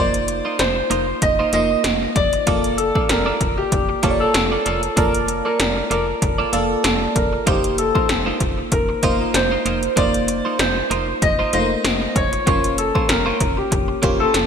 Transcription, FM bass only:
0.00 0.42 F1 loud
0.59 0.82 F1 medium
0.91 1.13 F1 medium
1.22 1.45 F1 medium
1.53 1.76 F1 medium
1.84 2.07 F1 loud
2.16 2.38 F1 loud
2.47 2.92 F1 loud
3.09 3.32 F1 loud
3.41 3.63 F1 medium
3.72 3.95 F1 loud
4.03 4.26 F1 medium
4.35 4.57 F1 loud
4.66 4.89 F1 medium
4.97 5.42 F1 loud
5.60 5.82 F1 loud
5.91 6.13 F1 loud
6.22 6.45 F1 loud
6.53 6.76 F1 medium
6.85 7.07 F1 loud
7.16 7.38 F1 medium
7.47 7.92 F1 loud
8.10 8.32 F1 loud
8.41 8.63 F1 medium
8.72 8.95 F1 medium
9.03 9.26 F1 medium
9.34 9.57 F1 loud
9.66 9.88 F1 medium
9.97 10.42 F1 loud
10.59 10.82 F1 loud
10.91 11.13 F1 medium
11.22 11.45 F1 loud
11.53 11.76 F1 medium
11.85 12.07 F1 medium
12.16 12.38 F1 medium
12.47 12.92 F1 loud
13.09 13.32 F1 medium
13.41 13.63 F1 loud
13.72 13.95 F1 loud
14.03 14.26 F1 medium
14.35 14.46 F1 loud

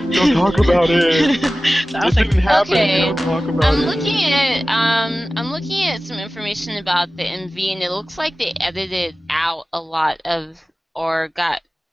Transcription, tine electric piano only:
0.00 0.60 F3 medium
0.00 0.60 A3 medium
0.00 0.58 C4 medium
0.00 0.59 E4 medium
0.00 0.60 C5 loud
0.56 2.70 E3 medium
0.56 2.71 B3 medium
0.56 2.71 C4 medium
0.56 2.71 D4 medium
0.56 2.72 G4 loud
2.74 2.93 E3 medium
2.74 2.93 B3 medium
2.74 2.93 C4 medium
2.74 2.93 D4 medium
2.74 2.93 B4 loud
2.97 3.59 E3 medium
2.97 3.60 B3 medium
2.97 3.61 C4 medium
2.97 3.62 D4 medium
2.97 3.63 B4 medium
3.60 8.51 E3 medium
3.60 8.52 B3 medium
3.60 8.53 C4 medium
3.60 8.54 D4 medium
3.64 8.55 G4 medium

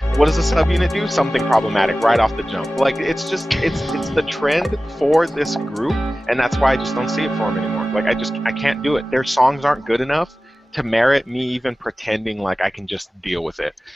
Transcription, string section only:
0.00 5.89 E3 medium
0.00 5.90 A3 medium
0.00 5.90 C#4 medium
0.00 5.90 G4 medium
0.00 5.90 C#5 medium
5.90 9.16 E3 medium
6.01 9.16 A3 medium
6.10 9.16 C#4 medium
6.19 9.16 G4 medium
6.29 9.16 C#5 medium

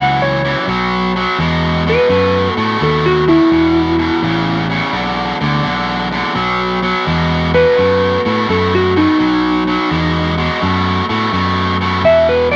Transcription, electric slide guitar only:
0.00 0.22 F#5 medium
0.22 0.67 C#5 loud
1.89 2.52 B4 loud
2.52 2.80 A4 loud
2.83 3.05 A4 medium
3.06 3.28 F#4 medium
3.28 4.66 E4 medium
7.54 8.46 B4 loud
8.50 8.72 A4 medium
8.75 8.96 F#4 medium
8.97 10.34 D#4 medium
12.05 12.27 E5 loud
12.29 12.51 B4 medium
12.52 12.55 D5 medium

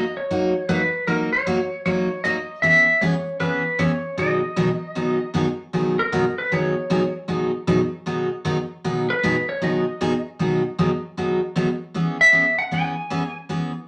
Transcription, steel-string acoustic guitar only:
0.31 0.52 F#3 medium
0.31 0.52 A#3 medium
0.31 0.52 D#4 medium
0.31 0.53 F#4 medium
0.69 0.81 F#3 medium
0.69 0.81 A#3 medium
0.69 0.81 D#4 medium
0.69 0.81 F#4 medium
1.07 1.29 F#3 medium
1.07 1.30 A#3 medium
1.07 1.30 D#4 medium
1.07 1.30 F#4 medium
1.47 1.58 F#3 medium
1.47 1.58 A#3 medium
1.47 1.58 D#4 medium
1.47 1.59 F#4 medium
1.86 2.07 F#3 medium
1.86 2.07 A#3 medium
1.86 2.08 D#4 medium
1.86 2.08 F#4 medium
2.24 2.36 F#3 medium
2.24 2.36 A#3 medium
2.24 2.36 D#4 medium
2.24 2.36 F#4 medium
2.63 2.85 E3 soft
2.63 2.85 B3 medium
2.63 2.85 C#4 medium
2.63 2.85 G#4 medium
3.01 3.13 E3 medium
3.01 3.13 B3 medium
3.01 3.13 C#4 medium
3.01 3.14 G#4 loud
3.40 3.62 E3 medium
3.40 3.62 B3 medium
3.40 3.62 C#4 medium
3.40 3.62 G#4 medium
3.79 3.90 E3 medium
3.79 3.91 B3 medium
3.79 3.91 C#4 medium
3.79 3.91 G#4 medium
4.18 4.40 B2 medium
4.18 4.40 D#3 medium
4.18 4.40 F#3 medium
4.18 4.40 B3 medium
4.18 4.40 D#4 medium
4.18 4.40 G#4 medium
4.56 4.68 B2 medium
4.56 4.68 D#3 medium
4.56 4.68 F#3 medium
4.56 4.68 B3 medium
4.56 4.69 D#4 medium
4.56 4.69 G#4 medium
4.95 5.17 B2 medium
4.95 5.17 D#3 medium
4.95 5.18 F#3 medium
4.95 5.18 B3 medium
4.95 5.18 D#4 medium
4.95 5.18 G#4 medium
5.34 5.46 B2 medium
5.34 5.46 D#3 medium
5.34 5.46 F#3 medium
5.34 5.46 B3 medium
5.34 5.46 D#4 medium
5.34 5.46 G#4 medium
5.73 5.95 B2 medium
5.73 5.95 D#3 medium
5.73 5.95 F#3 medium
5.73 5.96 B3 medium
5.73 5.96 D#4 medium
5.73 5.96 G#4 medium
6.12 6.24 B2 medium
6.12 6.24 D#3 medium
6.12 6.24 F#3 medium
6.12 6.24 B3 medium
6.12 6.24 D#4 medium
6.12 6.24 G#4 medium
6.52 6.73 B2 medium
6.52 6.73 D#3 medium
6.52 6.73 F#3 medium
6.52 6.73 B3 medium
6.52 6.73 D#4 medium
6.52 6.74 G#4 medium
6.90 7.01 B2 medium
6.90 7.02 D#3 medium
6.90 7.02 F#3 medium
6.90 7.02 B3 medium
6.90 7.02 D#4 medium
6.90 7.02 G#4 medium
7.28 7.50 B2 medium
7.28 7.50 D#3 medium
7.28 7.50 F#3 medium
7.28 7.51 B3 medium
7.28 7.51 D#4 medium
7.28 7.51 G#4 medium
7.67 7.79 B2 medium
7.67 7.79 D#3 medium
7.67 7.79 F#3 medium
7.67 7.79 B3 medium
7.67 7.79 D#4 medium
7.67 7.79 G#4 medium
8.06 8.28 B2 medium
8.06 8.28 D#3 medium
8.06 8.28 F#3 medium
8.06 8.28 B3 medium
8.06 8.29 D#4 medium
8.06 8.29 G#4 medium
8.45 8.57 B2 medium
8.45 8.57 D#3 medium
8.45 8.57 F#3 medium
8.45 8.57 B3 medium
8.45 8.57 D#4 medium
8.45 8.57 G#4 medium
8.84 9.06 B2 medium
8.84 9.06 D#3 medium
8.84 9.06 F#3 medium
8.84 9.06 B3 medium
8.84 9.06 D#4 medium
8.84 9.07 G#4 medium
9.23 9.35 B2 medium
9.23 9.35 D#3 medium
9.23 9.35 F#3 medium
9.23 9.35 B3 medium
9.23 9.35 D#4 medium
9.23 9.35 G#4 medium
9.62 9.84 B2 medium
9.62 9.84 D#3 medium
9.62 9.84 F#3 medium
9.62 9.84 B3 medium
9.62 9.84 D#4 medium
9.62 9.84 G#4 medium
10.01 10.12 B2 medium
10.01 10.12 D#3 medium
10.01 10.12 F#3 medium
10.01 10.12 B3 medium
10.01 10.13 D#4 medium
10.01 10.13 G#4 medium
10.39 10.61 B2 soft
10.39 10.61 D#3 medium
10.39 10.61 F#3 medium
10.39 10.62 B3 medium
10.39 10.62 D#4 medium
10.39 10.62 G#4 medium
10.79 10.90 B2 medium
10.79 10.90 D#3 medium
10.79 10.90 F#3 medium
10.79 10.90 B3 medium
10.79 10.90 D#4 medium
10.79 10.90 G#4 medium
11.17 11.39 B2 medium
11.17 11.39 D#3 medium
11.17 11.39 F#3 medium
11.17 11.39 B3 medium
11.17 11.39 D#4 medium
11.17 11.39 G#4 medium
11.56 11.67 B2 medium
11.56 11.67 D#3 medium
11.56 11.67 F#3 medium
11.56 11.68 B3 medium
11.56 11.68 D#4 medium
11.56 11.68 G#4 medium
11.94 12.16 E3 medium
11.94 12.17 B3 medium
11.94 12.17 C#4 medium
11.94 12.17 G#4 medium
12.32 12.44 E3 medium
12.32 12.44 B3 medium
12.32 12.45 C#4 medium
12.32 12.45 G#4 medium
12.71 12.94 E3 medium
12.71 12.94 B3 medium
12.71 12.94 C#4 medium
12.71 12.94 G#4 medium
13.10 13.22 E3 medium
13.10 13.22 B3 medium
13.10 13.22 C#4 medium
13.10 13.23 G#4 medium
13.49 13.71 E3 medium
13.49 13.71 B3 medium
13.49 13.71 C#4 medium
13.49 13.72 G#4 medium

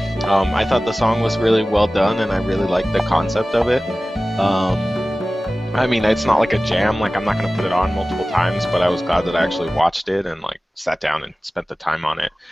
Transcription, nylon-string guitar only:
0.15 0.34 A3 medium
0.15 0.35 D4 medium
0.15 0.35 F#4 medium
0.15 0.36 A4 medium
0.71 0.90 A3 medium
0.71 0.90 D4 medium
0.71 0.90 F#4 medium
0.71 0.90 A4 medium
1.24 1.42 A3 medium
1.24 1.42 C#4 medium
1.24 1.43 E4 medium
1.24 1.43 A4 medium
1.48 1.67 A3 medium
1.48 1.67 C#4 medium
1.48 1.67 E4 soft
1.48 1.68 A4 medium
2.02 2.21 A3 medium
2.02 2.21 C#4 medium
2.02 2.22 E4 medium
2.02 2.22 A4 medium
2.56 2.75 A3 medium
2.56 2.75 C#4 medium
2.56 2.76 E4 medium
2.56 2.76 A4 medium
3.09 3.28 A3 medium
3.09 3.28 C#4 soft
3.09 3.28 E4 soft
3.09 3.28 A4 medium
3.34 3.52 A3 soft
3.34 3.52 C#4 soft
3.34 3.53 E4 soft
3.34 3.53 A4 medium
3.87 4.06 A3 medium
3.87 4.06 C#4 medium
3.87 4.07 E4 medium
3.87 4.07 A4 medium
4.41 4.60 A3 medium
4.41 4.61 C#4 medium
4.41 4.61 E4 medium
4.41 4.61 A4 medium
4.94 5.13 A3 medium
4.94 5.13 D4 soft
4.94 5.13 F#4 medium
4.94 5.14 A4 medium
5.19 5.38 A3 medium
5.19 5.38 D4 soft
5.19 5.38 F#4 soft
5.19 5.38 A4 medium
5.73 5.91 A3 medium
5.73 5.92 D4 medium
5.73 5.92 F#4 medium
5.73 5.92 A4 medium
6.25 6.44 A3 medium
6.25 6.45 D4 medium
6.25 6.45 F#4 medium
6.25 6.45 A4 medium
6.79 6.97 A3 medium
6.79 6.98 D4 medium
6.79 6.98 F#4 medium
6.79 6.98 A4 medium
7.04 7.22 A3 medium
7.04 7.22 D4 soft
7.04 7.22 F#4 soft
7.04 7.22 A4 medium
7.56 7.75 A3 medium
7.56 7.75 D4 medium
7.56 7.76 F#4 medium
7.56 7.76 A4 medium
8.10 8.29 A3 medium
8.10 8.29 D4 medium
8.10 8.29 F#4 medium
8.10 8.30 A4 medium
8.62 8.81 A3 medium
8.62 8.81 C#4 soft
8.62 8.81 E4 medium
8.62 8.82 A4 medium
8.87 9.05 A3 soft
8.87 9.05 C#4 medium
8.87 9.06 E4 soft
8.87 9.06 A4 medium
9.39 9.58 A3 medium
9.39 9.59 C#4 medium
9.39 9.59 E4 medium
9.39 9.59 A4 medium

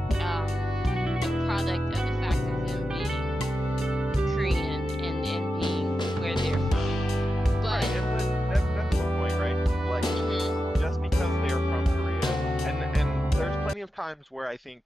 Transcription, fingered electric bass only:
0.10 0.80 G1 medium
0.84 1.18 B1 medium
1.19 1.90 E1 medium
1.94 2.28 G#1 medium
2.31 3.01 A1 medium
3.03 3.38 D2 medium
3.39 4.10 C2 medium
4.14 4.48 C#2 medium
4.50 5.21 D2 medium
5.25 5.59 G2 medium
5.61 6.31 F#2 medium
6.35 6.69 F#1 medium
6.71 7.82 G1 medium
7.82 8.51 B1 medium
8.55 8.89 D#2 medium
8.92 10.71 E2 medium
10.75 11.09 D#2 medium
11.12 12.18 E2 medium
12.23 12.92 D2 medium
12.95 13.29 C#2 medium
13.33 13.73 D2 loud

